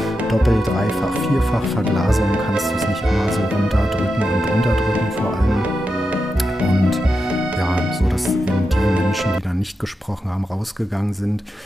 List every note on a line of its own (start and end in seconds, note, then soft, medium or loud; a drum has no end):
0.00 0.14 A2 medium
0.00 0.13 E3 medium
0.00 0.13 A3 medium
0.00 0.13 C4 medium
0.00 0.14 E4 medium
0.00 0.17 G4 medium
0.00 0.19 B4 medium
0.18 0.35 E3 medium
0.18 0.36 A3 medium
0.18 0.36 C4 medium
0.18 0.36 E4 medium
0.18 0.33 A4 medium
0.18 0.33 C5 medium
0.18 davul high medium
0.35 0.42 A4 medium
0.35 0.42 C5 medium
0.40 0.57 B2 medium
0.40 1.58 F#4 medium
0.40 1.58 B4 medium
0.40 davul low loud
0.55 davul high soft
0.67 0.84 D#3 medium
0.67 0.84 F#3 medium
0.67 0.84 B3 medium
0.67 0.84 D#4 medium
0.67 davul high medium
0.89 1.19 F#2 medium
0.89 davul high medium
1.03 davul high soft
1.14 1.32 D#3 medium
1.14 1.32 F#3 medium
1.14 1.32 B3 medium
1.14 1.33 D#4 medium
1.14 davul high medium
1.28 davul high soft
1.38 1.79 B2 medium
1.38 davul low medium
1.52 davul high soft
1.62 1.78 D#3 medium
1.62 1.79 F#3 medium
1.62 1.79 B3 medium
1.62 1.79 D#4 medium
1.62 davul high medium
1.75 davul high soft
1.84 2.01 D#3 medium
1.84 2.01 F#3 medium
1.84 2.02 B3 medium
1.84 2.02 D#4 medium
1.84 2.00 G4 medium
1.84 1.99 B4 medium
1.84 davul high medium
1.99 2.07 B4 medium
1.99 2.07 D#5 medium
2.06 2.36 A2 medium
2.06 2.52 A4 medium
2.06 2.57 C5 medium
2.06 davul low medium
2.33 2.50 E3 medium
2.33 2.50 A3 medium
2.33 2.50 C4 medium
2.33 2.50 E4 medium
2.33 davul high medium
2.54 2.84 E2 medium
2.54 3.00 C5 medium
2.54 3.05 E5 loud
2.54 davul high medium
2.70 davul high soft
2.81 2.98 E3 medium
2.81 2.98 A3 soft
2.81 2.98 C4 soft
2.81 2.99 E4 medium
2.81 davul high medium
2.94 davul high soft
3.02 3.45 A2 loud
3.02 3.26 C5 medium
3.02 3.26 F#5 medium
3.02 davul low medium
3.26 3.45 E3 medium
3.26 3.45 A3 medium
3.26 3.45 C4 medium
3.26 3.49 C5 medium
3.26 3.50 E5 medium
3.26 davul high medium
3.31 3.46 E4 medium
3.49 3.67 E3 medium
3.49 3.67 A3 medium
3.49 3.67 C4 medium
3.49 3.68 E4 medium
3.49 3.71 B4 medium
3.49 3.73 D#5 medium
3.49 davul high medium
3.71 4.01 A2 medium
3.71 4.17 C5 medium
3.71 4.23 E5 loud
3.71 davul low medium
3.98 4.15 E3 medium
3.98 4.15 A3 medium
3.98 4.16 C4 medium
3.98 4.16 E4 medium
3.98 davul high medium
4.19 4.50 E2 medium
4.19 5.11 A4 medium
4.19 5.19 C5 loud
4.19 davul high medium
4.34 davul high soft
4.47 4.64 E3 medium
4.47 4.64 A3 medium
4.47 4.64 C4 medium
4.47 4.64 E4 medium
4.47 davul high medium
4.59 davul high soft
4.69 4.95 A2 medium
4.69 davul low medium
4.94 5.10 E3 medium
4.94 5.11 A3 medium
4.94 5.11 C4 medium
4.94 5.11 E4 medium
4.94 davul high medium
5.07 davul high soft
5.15 5.33 E3 medium
5.15 5.33 A3 medium
5.15 5.33 C4 medium
5.15 5.34 E4 medium
5.15 5.36 F#4 medium
5.15 5.39 A4 medium
5.15 davul high medium
5.37 5.68 B2 medium
5.37 5.45 F#4 medium
5.37 5.46 B4 medium
5.37 davul low medium
5.48 5.54 A4 medium
5.48 5.55 C5 medium
5.53 5.84 G4 medium
5.53 5.85 B4 loud
5.64 5.81 D#3 medium
5.64 5.81 F#3 medium
5.64 5.82 B3 medium
5.64 5.82 D#4 medium
5.64 davul high medium
5.85 6.16 F#2 medium
5.85 6.31 B4 medium
5.85 6.32 D#5 loud
5.85 davul high medium
6.12 6.29 D#3 medium
6.12 6.29 F#3 medium
6.12 6.30 B3 medium
6.12 6.30 D#4 medium
6.12 davul high medium
6.24 davul high soft
6.34 6.77 B2 medium
6.34 6.58 B4 medium
6.34 6.58 E5 medium
6.34 davul low medium
6.59 6.76 D#3 medium
6.59 6.76 F#3 medium
6.59 6.76 B3 medium
6.59 6.77 D#4 medium
6.59 6.81 D#5 medium
6.59 6.80 F#5 medium
6.59 davul high medium
6.71 davul high soft
6.81 6.98 D#3 medium
6.81 6.98 F#3 medium
6.81 6.99 B3 medium
6.81 6.99 D#4 medium
6.81 7.04 C5 medium
6.81 7.05 E5 medium
7.04 7.33 B2 medium
7.04 7.98 D#5 medium
7.04 7.97 F#5 medium
7.04 davul low loud
7.29 7.46 D#3 medium
7.29 7.47 F#3 medium
7.29 7.47 B3 medium
7.29 7.47 D#4 medium
7.29 davul high medium
7.42 davul high soft
7.53 7.82 F#2 medium
7.53 davul high medium
7.65 davul high soft
7.78 7.95 D#3 medium
7.78 7.95 F#3 medium
7.78 7.95 B3 medium
7.78 7.96 D#4 medium
7.78 davul high medium
7.89 davul high soft
8.00 8.42 B2 medium
8.00 davul low medium
8.14 davul high soft
8.25 8.42 D#3 medium
8.25 8.42 F#3 medium
8.25 8.42 B3 medium
8.25 8.43 D#4 medium
8.25 davul high medium
8.47 8.64 D#3 medium
8.47 8.64 F#3 medium
8.47 8.65 B3 medium
8.47 8.65 D#4 medium
8.47 8.59 G4 medium
8.47 8.58 B4 medium
8.47 davul high medium
8.59 davul high soft
8.70 8.99 A2 medium
8.70 9.15 A4 medium
8.70 9.20 C5 medium
8.70 davul low medium
8.96 9.12 E3 medium
8.96 9.13 A3 medium
8.96 9.13 C4 medium
8.96 9.13 E4 medium
8.96 davul high medium
9.17 9.38 E2 medium
9.17 9.38 C5 medium
9.17 9.38 E5 loud
9.17 davul high medium
9.32 davul high soft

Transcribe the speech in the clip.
Doppel-, Dreifach-, Vierfach-Verglasung kannst du es nicht immer so runterdrücken und unterdrücken vor allem. Und ja, so dass eben die Menschen, die dann nicht gesprochen haben, rausgegangen sind.